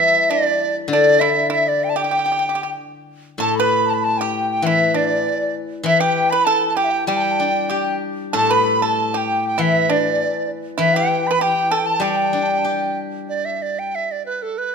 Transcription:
Already playing: guzheng E3 G3, pipa E4, dizi E5, xiao E5
0.30 pipa D4, dizi D5, xiao D5
0.88 guzheng D3, xiao D5, dizi D5
0.93 pipa D4
1.20 pipa E4, dizi E5, xiao E5
1.50 pipa E4, dizi E5, xiao E5
1.67 xiao D5, dizi D5
1.84 dizi G5
1.90 dizi A5
1.96 pipa G4, dizi G5, xiao G5
2.04 pipa G4
2.11 pipa G4
2.19 pipa G4
2.26 pipa G4
2.32 pipa G4
2.39 pipa G4
2.49 pipa G4
2.55 pipa G4
2.63 pipa G4
3.38 guzheng A2, pipa A4, xiao A5, dizi A5
3.55 xiao B5, dizi B5
3.60 pipa B4
3.83 xiao A5 B5
3.90 dizi A5
3.94 dizi B5
4.00 xiao A5, dizi A5
4.17 pipa G4, xiao G5, dizi G5
4.51 dizi G5
4.62 guzheng E3, xiao E5, dizi E5
4.66 pipa E4
4.94 pipa D4, xiao D5, dizi D5
5.41 xiao D5
5.83 guzheng E3, pipa E4, xiao E5, dizi E5
6.00 pipa G4, dizi G5, xiao G5
6.30 pipa B4, dizi B5, xiao B5
6.45 pipa A4, dizi A5, xiao A5
6.69 dizi A5
6.76 pipa G4, dizi G5, xiao G5
6.84 xiao E5
6.91 xiao G5
7.07 guzheng G3, pipa G4, dizi G5, xiao G5
7.17 xiao A5
7.23 xiao G5
7.31 xiao A5
7.40 guzheng D4, xiao G5
7.69 pipa G4, guzheng G4, xiao G5
8.33 guzheng A2, pipa A4, xiao A5, dizi A5
8.50 pipa B4, xiao B5, dizi B5
8.82 pipa A4, xiao A5, dizi A5
9.13 pipa G4, xiao G5
9.17 dizi G5
9.44 xiao G5, dizi G5
9.58 guzheng E3, pipa E4, xiao E5
9.62 dizi E5
9.89 pipa D4, xiao D5, dizi D5
10.78 guzheng E3, pipa E4, dizi E5, xiao E5
10.95 pipa G4, xiao G5, dizi G5
11.27 pipa B4, dizi B5
11.32 xiao B5, dizi B5
11.38 pipa G4, xiao G5
11.42 dizi G5
11.71 pipa A4, xiao A5, dizi A5
11.77 dizi G5
11.83 xiao A5, dizi A5
12.00 guzheng G3, pipa G4, xiao G5
12.04 dizi G5
12.10 xiao A5
12.16 xiao G5
12.25 xiao A5
12.33 guzheng D4, xiao G5
12.43 xiao A5
12.50 xiao G5
12.59 xiao A5
12.65 guzheng G4, xiao G5
13.29 dizi D5
13.45 dizi E5
13.62 dizi D5
13.79 dizi G5
13.95 dizi E5
14.12 dizi D5
14.26 dizi B4
14.42 dizi A4
14.58 dizi B4

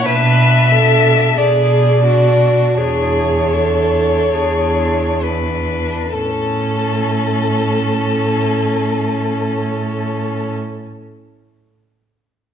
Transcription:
0.06 cello B2, violin D4 E5, viola B4
0.71 violin D4, viola A4
1.37 cello B2, violin D4 D5, viola G#4
2.04 violin D4, viola F#4
2.77 cello E2, violin D4 C#5, viola G#4
3.53 violin D4, viola A4
4.33 cello E2, violin D4, viola G#4
5.22 violin D4 B4
6.12 cello A2, viola C#4, violin A4

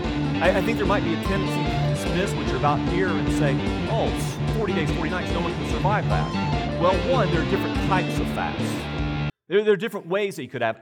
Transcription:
0.03 fingered electric bass D2, distorted electric guitar D3 D4, lead electric guitar D4, kick, snare, open hi-hat, tambourine
0.14 fingered electric bass D2, distorted electric guitar D3
0.24 lead electric guitar D4, tambourine
0.34 fingered electric bass G2, distorted electric guitar G3 G4
0.44 kick, snare, open hi-hat, tambourine
0.54 fingered electric bass F2, distorted electric guitar F3 F4
0.64 fingered electric bass D2, distorted electric guitar D3, tambourine
0.74 fingered electric bass D2, distorted electric guitar D3
0.78 distorted electric guitar D4
0.85 fingered electric bass C2, distorted electric guitar C3 C4, kick, snare, open hi-hat, tambourine
1.02 fingered electric bass A2, distorted electric guitar A3, tambourine
1.07 distorted electric guitar A4
1.25 fingered electric bass G2, distorted electric guitar G3 G4, lead electric guitar C6, kick, snare, tambourine
1.33 fingered electric bass D2, distorted electric guitar D3 D4
1.42 fingered electric bass D3, lead electric guitar A5, snare, tambourine
1.47 distorted electric guitar D4 D5
1.55 snare
1.64 fingered electric bass D2, distorted electric guitar D3 D4, lead electric guitar F5, kick, snare, open hi-hat, tambourine, crash
1.73 fingered electric bass D2, distorted electric guitar D3
1.84 lead electric guitar D5, tambourine
1.94 fingered electric bass G2, distorted electric guitar G3 G4
2.03 lead electric guitar C5, kick, snare, open hi-hat, tambourine
2.14 fingered electric bass F2, distorted electric guitar F3 F4
2.24 fingered electric bass D2, distorted electric guitar D3, lead electric guitar A4, tambourine
2.35 fingered electric bass D2, distorted electric guitar D3 D4
2.44 lead electric guitar F4, kick, snare, open hi-hat
2.48 tambourine
2.56 fingered electric bass D2, distorted electric guitar D3
2.65 lead electric guitar D4, muted fingered electric bass stroke, muted distorted electric guitar stroke, tambourine
2.75 fingered electric bass D2, distorted electric guitar D3
2.87 lead electric guitar D4, kick, snare, open hi-hat, tambourine
3.06 fingered electric bass G2, distorted electric guitar G3 G4, tambourine
3.16 fingered electric bass D2, distorted electric guitar D3
3.27 fingered electric bass D2, distorted electric guitar D3 D4, kick, snare, open hi-hat, tambourine
3.37 fingered electric bass D2, distorted electric guitar D3
3.46 tambourine
3.58 fingered electric bass G2, distorted electric guitar G3 G4
3.66 kick, snare, open hi-hat, tambourine
3.78 fingered electric bass F2, distorted electric guitar F3 F4
3.87 fingered electric bass D2, distorted electric guitar D3, tambourine
3.99 fingered electric bass D2, distorted electric guitar D3 D4
4.06 kick, snare, open hi-hat, tambourine
4.17 fingered electric bass D2, distorted electric guitar D3
4.28 muted fingered electric bass stroke, muted distorted electric guitar stroke, tambourine
4.38 fingered electric bass D2, distorted electric guitar D3
4.48 kick, snare, open hi-hat, tambourine
4.67 fingered electric bass G2, distorted electric guitar G3 G4, tambourine
4.78 fingered electric bass D2, distorted electric guitar D3
4.88 fingered electric bass D2, distorted electric guitar D3 D4, kick, snare, open hi-hat, tambourine
4.99 fingered electric bass D2, distorted electric guitar D3
5.09 tambourine
5.19 fingered electric bass G2, distorted electric guitar G3 G4
5.29 kick, snare, open hi-hat, tambourine
5.40 fingered electric bass F2, distorted electric guitar F3 F4
5.50 fingered electric bass D2, distorted electric guitar D3, tambourine
5.60 fingered electric bass D2, distorted electric guitar D3 D4
5.70 kick, snare, open hi-hat, tambourine
5.81 fingered electric bass D2, distorted electric guitar D3
5.90 muted distorted electric guitar stroke, muted fingered electric bass stroke, tambourine
6.02 fingered electric bass D2, distorted electric guitar D3
6.10 lead electric guitar C6, kick, snare, open hi-hat, tambourine
6.31 fingered electric bass G2, distorted electric guitar G3, lead electric guitar A5, tambourine
6.35 distorted electric guitar G4
6.42 fingered electric bass D2, distorted electric guitar D3
6.52 fingered electric bass D2, distorted electric guitar D3 D4, lead electric guitar F5, kick, snare, open hi-hat, tambourine
6.62 fingered electric bass D2, distorted electric guitar D3
6.69 lead electric guitar D5, tambourine
6.82 fingered electric bass G2, distorted electric guitar G3 G4
6.89 lead electric guitar C5, kick, snare, open hi-hat
6.94 tambourine
7.02 fingered electric bass F2, distorted electric guitar F3 F4
7.13 fingered electric bass D2, distorted electric guitar D3, lead electric guitar A4, tambourine
7.24 fingered electric bass D2, distorted electric guitar D3 D4
7.33 fingered electric bass C2, distorted electric guitar C3, lead electric guitar F4, kick, snare, open hi-hat, tambourine
7.37 distorted electric guitar C4
7.52 fingered electric bass A2, distorted electric guitar A3 A4, lead electric guitar D4, tambourine
7.74 fingered electric bass G2, distorted electric guitar G3 G4, lead electric guitar D4, kick, snare, tambourine
7.84 fingered electric bass D2, distorted electric guitar D3, snare
7.88 distorted electric guitar D4
7.95 fingered electric bass D3, distorted electric guitar D4 D5, snare, tambourine
8.08 snare
8.16 fingered electric bass D2, distorted electric guitar D3 A3 D4, kick, crash
8.35 fingered electric bass D2
8.57 fingered electric bass A2, distorted electric guitar D3 A3 D4, snare, crash
8.77 fingered electric bass D2, distorted electric guitar A3 D4
8.98 fingered electric bass D2, kick, crash
9.18 fingered electric bass D2

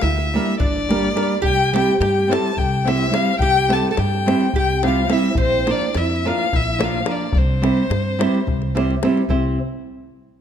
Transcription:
0.02 upright bass D2, oud E4, violin E5, davul high
0.18 davul high
0.34 nylon-string guitar G3 A#3 D4 G4 A#4
0.46 davul high
0.59 upright bass G1, oud D4, violin D5, davul low
0.76 davul high
0.89 nylon-string guitar G3 A#3 D4 G4 A#4, davul high
1.03 davul high
1.15 nylon-string guitar G3 A#3 D4 G4 A#4, davul high
1.32 davul high
1.42 upright bass C2, oud G4, violin G5, davul low
1.60 davul high
1.73 nylon-string guitar G3 C4 E4 G4 C5, oud G4, violin G5, davul high
1.89 davul high
2.00 upright bass G2, oud G4, violin G5, davul high
2.18 davul high
2.28 nylon-string guitar G3 C4 E4 G4 C5, oud A4, violin A5
2.33 davul high
2.46 davul high
2.57 upright bass C2, oud G4, violin G5, davul low
2.85 nylon-string guitar G3 C4 E4 G4 C5, oud E4, violin E5, davul high
3.03 davul high
3.10 nylon-string guitar G3 C4 E4 G4 C5, violin F5, davul high
3.15 oud F4
3.28 davul high
3.39 upright bass C2, oud G4, violin G5, davul low
3.56 davul high
3.68 nylon-string guitar G3 C4 E4 G4 C5, davul high
3.73 oud A4, violin A5
3.83 davul high
3.91 oud A4, violin A5
3.97 upright bass G2, oud G4, violin G5, davul high
4.14 davul high
4.26 nylon-string guitar G3 C4 E4 G4 C5, davul high
4.41 davul high
4.54 upright bass C2, oud G4, davul low
4.58 violin G5
4.83 nylon-string guitar G3 C4 E4 G4 C5, violin F5, davul high
4.88 oud F4
4.96 davul high
5.09 nylon-string guitar G3 C4 E4 G4 C5, oud E4, davul high
5.13 violin E5
5.23 davul high
5.35 upright bass A#1, oud C4, davul low
5.40 violin C5
5.53 davul high
5.66 nylon-string guitar F3 A#3 D4 F4 A#4, oud D4, davul high
5.71 violin D5
5.81 davul high
5.95 upright bass F2, oud E4, violin E5, davul high
6.10 davul high
6.25 nylon-string guitar F3 A#3 D4 F4 A#4, oud F4, violin F5
6.39 davul high
6.53 upright bass A#1, oud E4, violin E5, davul low
6.79 nylon-string guitar F3 A#3 D4 F4 A#4, davul high
6.84 oud F4, violin F5
6.94 davul high
7.06 nylon-string guitar F3 A#3 D4 F4 A#4, davul high
7.11 oud D4, violin D5
7.21 davul high
7.33 upright bass C2, davul low
7.37 oud C4, violin C5
7.62 nylon-string guitar G3 C4 E4 G4 C5, davul high
7.77 davul high
7.90 upright bass G2, davul high
8.19 nylon-string guitar G3 C4 E4 G4 C5, davul high
8.35 davul high
8.47 upright bass C2, davul low
8.62 davul high
8.75 nylon-string guitar G3 C4 E4 G4 C5, davul high
8.91 davul high
9.03 nylon-string guitar G3 C4 E4 G4 C5, davul high
9.17 davul high
9.29 upright bass C2, nylon-string guitar C4 E4 G4 C5, davul low

